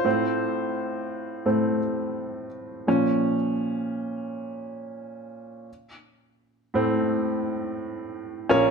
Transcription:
upright piano
Already playing: F4 C5
0.04 A2 A3 C4
1.45 A2 A3 C4
2.87 A#2 F3 C#4
6.74 A2 A3 C4
8.49 A#1 A#2 C#4 F4 A#4 C#5

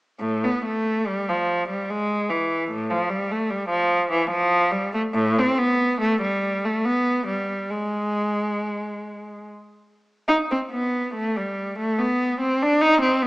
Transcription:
cello
0.20 A2
0.44 B3
0.65 A3
1.07 G3
1.29 F3
1.69 G3
1.90 G#3
2.29 E3
2.71 A2
2.90 F3
3.09 G3
3.32 A3
3.50 G3
3.70 F3
4.12 E3
4.31 F3
4.71 G3
4.94 A3
5.14 A2
5.38 C4
5.58 B3
6.01 A3
6.22 G3
6.65 A3
6.85 B3
7.27 G3
7.70 G#3
10.28 D#4
10.51 C4
10.72 B3
11.14 A3
11.37 G3
11.79 A3
11.98 B3
12.41 C4
12.62 D4
12.81 D#4
13.01 C4
13.22 B3

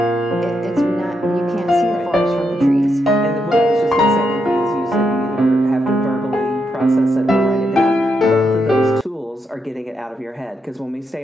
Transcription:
grand piano
Already playing: A#2 F5
0.31 F3
0.77 D4
1.23 F3
1.68 F4 F5
2.13 F3 D5
2.60 C#3
3.06 G#3 D#5
3.51 A#3 F5
3.91 C6
3.99 G#3 A#5
4.45 F4
4.92 G#3
5.38 C3
5.86 G#3
6.33 G#4
6.80 C3
7.28 G3 E5
7.76 E4 G5
8.21 A2 A4
8.69 C4 G4

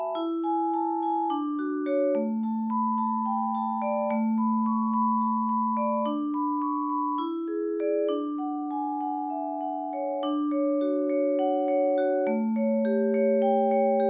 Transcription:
vibraphone
Already playing: F#4 E5 G#5 A5 B5
0.15 E4
0.44 G#5
0.74 A5
1.03 G#5
1.30 D4
1.59 F#4
1.86 F#4 C#5
2.15 A3
2.43 A5
2.70 B5
2.98 A5
3.26 G5
3.55 A5
3.82 D5
4.10 A3
4.38 B5
4.66 C#6
4.94 B5
5.21 A5
5.49 B5
5.77 D5
6.05 D4
6.34 B5
6.62 C#6
6.89 B5
7.18 E4
7.48 G#4
7.80 G#4 D5
8.09 D4
8.38 F#5
8.71 G#5
9.01 F#5
9.30 E5
9.61 F#5
9.93 C#5
10.23 D4
10.51 C#5
10.81 F#4
11.10 C#5
11.39 F#5
11.68 C#5
11.98 F#4
12.27 A3
12.56 C#5
12.85 G4
13.14 C#5
13.42 G5
13.71 C#5
14.00 G4

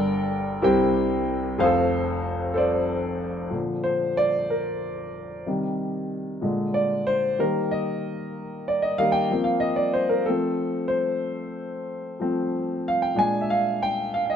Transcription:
grand piano
Already playing: G1 G2 A#4 D5 G5
0.62 C2 C3 E4 G4 A#4 C5 G5
1.58 F1 F2 G#4 C5 F5
1.64 A4
2.54 A4 C5 D5
3.50 A#2 D3 F3
3.84 C5
4.17 D5
4.50 A#4
5.46 C3 D#3 G3
6.41 A#2 D3 G#3
6.74 D5
7.07 C5
7.39 D#3 G3 A#3 A#4
7.71 D#5
8.68 D5
8.82 D#5
8.98 D#3 G3 A#3 F5
9.12 G5
9.30 F3 A#3 C4
9.44 F5
9.60 D#5
9.76 D5
9.93 C5
10.09 A#4
10.26 F3 A3 C4 A4
10.88 C5
12.20 F3 A3 C4
12.88 F5
13.02 G5
13.15 A#2 G#3 D4 G#5
13.41 E5
13.50 F5
13.83 G5
14.14 F5
14.26 D#5 F5

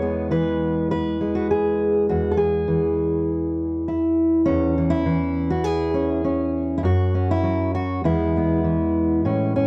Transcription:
steel-string acoustic guitar
Already playing: E2 E3 C#5
0.02 G#3 B3
0.31 E3 B4
0.91 B4
1.21 G#3
1.35 F#4
1.51 G#4
2.10 E2 F#4
2.32 A4
2.37 G#4
2.68 E3
3.88 E4
4.46 E2 C#4
4.78 E3
4.90 E4
5.06 E3
5.50 F#4
5.64 G#4
5.94 C#4
6.24 C#4
6.78 E4
6.83 F#2 F#4
7.15 C#4
7.31 E4
7.43 F#3
7.75 F#4
8.04 E2 E3 G#3 B3 E4
8.36 G#3 B3
8.64 E3
9.25 A2 C#4
9.56 C#4

